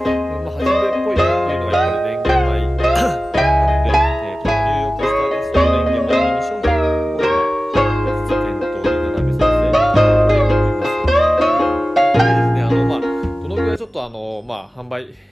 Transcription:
Already playing: resonator guitar played with a steel bar G#4 C5
0.05 upright bass D#2, ukulele C4 G#4 C5 D#5
0.59 ukulele C4 G#4 C5 D#5
0.66 resonator guitar played with a steel bar C5 D#5
0.93 ukulele C4 G#4 D#5
1.16 upright bass F2, ukulele F4 G#4 C5 D#5, resonator guitar played with a steel bar C5 F5
1.49 ukulele F4 G#4 D#5
1.70 ukulele F4 G#4 C5 D#5, resonator guitar played with a steel bar D#5 G5
2.25 upright bass C2, ukulele F4 G#4 C5 D#5
2.29 resonator guitar played with a steel bar C5 F5
2.78 ukulele F4 G#4 C5 D#5
2.84 resonator guitar played with a steel bar C5 F5
3.34 upright bass C#2, ukulele E4 G#4 C#5 D#5, resonator guitar played with a steel bar E5
3.38 resonator guitar played with a steel bar G#5
3.68 ukulele E4 G#4 D#5
3.89 ukulele E4 G#4 C#5
3.94 resonator guitar played with a steel bar E5 A#5
4.45 upright bass G#1, ukulele E4 G#4 C#5, resonator guitar played with a steel bar E5 G#5
4.99 ukulele E4 G#4 C#5 D#5, resonator guitar played with a steel bar C#5
5.03 resonator guitar played with a steel bar G#4
5.31 ukulele E4 G#4 D#5
5.54 upright bass D#2, ukulele C4 G#4 C5 D#5, resonator guitar played with a steel bar C5 D#5
5.86 ukulele C4 G#4 D#5
6.00 resonator guitar played with a steel bar C#5
6.09 ukulele C4 G#4 C5 D#5, resonator guitar played with a steel bar C5 F5
6.63 upright bass D#2, ukulele D#4 G4 A#4 C#5
6.67 resonator guitar played with a steel bar A#4 D#5
7.19 ukulele D#4 G4 A#4 C#5
7.23 resonator guitar played with a steel bar A#4 C#5
7.74 upright bass G#1, ukulele D#4 F4 G#4 C5, resonator guitar played with a steel bar G#4 C5
8.07 ukulele D#4 F4 C5
8.29 ukulele D#4 F4 G#4 C5
8.61 ukulele D#4 F4 C5
8.84 upright bass D#2, ukulele D#4 F4 G#4 C5
9.17 upright bass C2
9.39 upright bass A#1, ukulele D#4 F4 G#4 C5, resonator guitar played with a steel bar C5 D#5
9.72 upright bass G#1, resonator guitar played with a steel bar C#5 F5
9.94 upright bass G#1, ukulele D#4 F4 G#4 C5, resonator guitar played with a steel bar C5 D#5
10.29 resonator guitar played with a steel bar G#4 C5
10.49 ukulele D#4 F4 G#4 C5
10.81 ukulele D#4 F4 C5, resonator guitar played with a steel bar G#4 C5
11.04 upright bass D#2, resonator guitar played with a steel bar C5 D#5
11.37 ukulele D#4 F4 C5, resonator guitar played with a steel bar C#5 F5
11.59 ukulele D#4 F4 G#4 C5
11.96 resonator guitar played with a steel bar C#5 F5
12.14 upright bass A#1, ukulele C#4 F4 G#4 A#4
12.19 resonator guitar played with a steel bar F5 G#5
12.69 ukulele C#4 F4 G#4 A#4
13.02 ukulele C#4 F4 A#4
13.23 upright bass F2
13.56 ukulele C#4 F4 A#4

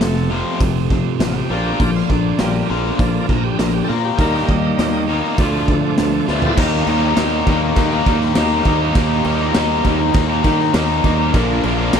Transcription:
Already playing: overdriven electric guitar F2 C3 F3 A3 C4 F4
0.00 fingered electric bass F1, overdriven electric guitar F2 C3, tonewheel organ A3, snare, open hi-hat
0.16 snare
0.30 overdriven electric guitar F2 C3 F3 A3 C4 F4
0.60 fingered electric bass F1, overdriven electric guitar F2 C3, kick, open hi-hat
0.90 overdriven electric guitar F2 C3, kick
1.20 fingered electric bass A1, overdriven electric guitar F2 C3 F3 A3 C4 F4, tonewheel organ F4, snare, open hi-hat
1.33 tonewheel organ F#4
1.38 tonewheel organ G4
1.50 fingered electric bass A#1, overdriven electric guitar A#2 D3 F3 A#3 D4 F4, tonewheel organ F3 A#3 D4
1.80 fingered electric bass A#1, overdriven electric guitar A#2 F3, kick, open hi-hat
1.95 tonewheel organ F4, snare
2.09 fingered electric bass A#1, overdriven electric guitar A#2 F3, tonewheel organ D4, kick
2.39 fingered electric bass A#1, overdriven electric guitar A#2 D3 F3 A#3 D4 F4, tonewheel organ G3 A#3, snare, open hi-hat
2.55 snare
2.69 fingered electric bass A#1, overdriven electric guitar A#2 F3 A#3
2.99 fingered electric bass A#1, overdriven electric guitar A#2 F3, tonewheel organ F3 A#3 D4, kick, open hi-hat
3.29 fingered electric bass A#1, overdriven electric guitar A#2 D3 F3 A#3 D4 F4, tonewheel organ A#4, kick
3.43 tonewheel organ G4
3.59 fingered electric bass A#1, overdriven electric guitar A#2 F3, tonewheel organ A#4, snare, open hi-hat
3.74 tonewheel organ G4
3.84 tonewheel organ A4
3.88 overdriven electric guitar A#2 F3 A#3, fingered electric bass A#2, tonewheel organ A#4
4.05 tonewheel organ G4
4.18 fingered electric bass D#2, overdriven electric guitar D#3 G3 A#3 D#4 G4, tonewheel organ G3 A#3 D#4 A#4, kick, open hi-hat
4.34 tonewheel organ G4, snare
4.49 fingered electric bass D#2, overdriven electric guitar D#3 G3, tonewheel organ D#4, kick
4.79 fingered electric bass D#2, overdriven electric guitar D#3 G3, snare, open hi-hat
5.08 overdriven electric guitar D#3 G3 A#3 D#4 G4
5.38 fingered electric bass D2, overdriven electric guitar D3 F3 A3 D4 F4, tonewheel organ F3 A3 D4, kick, open hi-hat
5.68 overdriven electric guitar D3 F3, kick
5.98 fingered electric bass D2, overdriven electric guitar D3 F3, snare, open hi-hat
6.27 fingered electric bass D2, overdriven electric guitar D3 F3 A3 D4 F4, tonewheel organ A3, snare
6.31 tonewheel organ B3 C4
6.37 tonewheel organ D4 E4
6.42 tonewheel organ F4 G4, floor tom
6.47 tonewheel organ A4 B4
6.53 overdriven electric guitar D#3, tonewheel organ C5 D5
6.57 fingered electric bass D#2, overdriven electric guitar G3 A#3 D#4 G4, tonewheel organ A#3 D#4 G4 A#4, kick, crash
6.86 fingered electric bass D#2, overdriven electric guitar D#3 G3 A#3 D#4 G4, crash
7.02 overdriven electric guitar G3 A#3 D#4 G4
7.16 fingered electric bass D#2, overdriven electric guitar D#3 G3 A#3 D#4 G4, snare, crash
7.45 fingered electric bass D#2, overdriven electric guitar D#3 G3 A#3 D#4 G4, kick, crash
7.61 overdriven electric guitar G3 A#3 D#4, muted overdriven electric guitar stroke
7.76 fingered electric bass D#2, overdriven electric guitar D#3 A#3 D#4, kick, crash
7.90 overdriven electric guitar G3 A#3 D#4 G4
8.05 fingered electric bass D#2, overdriven electric guitar D#3 G3 A#3 D#4 G4, kick, crash
8.20 muted overdriven electric guitar stroke, snare
8.35 fingered electric bass D#2, overdriven electric guitar D#3 G3 A#3 D#4 G4, snare, crash
8.51 snare
8.65 fingered electric bass D#2, overdriven electric guitar D#3 G3 A#3 D#4, kick, crash
8.80 overdriven electric guitar G3 A#3 D#4 G4
8.95 fingered electric bass D#2, overdriven electric guitar D#3 G3 A#3 D#4 G4, tonewheel organ D#4 G4 A#4, kick, crash
9.25 fingered electric bass D#2, overdriven electric guitar D#3 G3 A#3 D#4 G4, crash
9.40 overdriven electric guitar G3 A#3 D#4 G4
9.54 fingered electric bass D#2, overdriven electric guitar D#3 G3 A#3 D#4 G4, snare, crash
9.84 fingered electric bass D#2, overdriven electric guitar D#3 G3 A#3 D#4 G4, kick, crash
9.99 overdriven electric guitar G3 A#3 D#4, muted overdriven electric guitar stroke
10.14 fingered electric bass D#2, overdriven electric guitar D#3 A#3 D#4, kick, crash
10.30 overdriven electric guitar G3 A#3 D#4 G4
10.43 overdriven electric guitar D#3 G3 A#3 D#4 G4, fingered electric bass D#3, kick, crash
10.59 muted overdriven electric guitar stroke, snare
10.73 fingered electric bass D#2, overdriven electric guitar D#3 G3 A#3 D#4 G4, snare, crash
10.89 snare
11.03 fingered electric bass D#2, overdriven electric guitar D#3 G3 A#3 D#4, kick, crash
11.18 overdriven electric guitar G3 A#3 D#4 G4
11.33 fingered electric bass A#1, overdriven electric guitar A#2 D3 F3 A#3 D4 A#4, tonewheel organ A#3 D4 F4 A#4, kick, crash
11.63 fingered electric bass A#1, overdriven electric guitar A#2 D3 F3 A#3 D4 A#4, crash
11.77 overdriven electric guitar F3 A#3 D4 A#4
11.92 fingered electric bass A#1, overdriven electric guitar A#2 D3 F3 A#3 D4 A#4, snare, crash

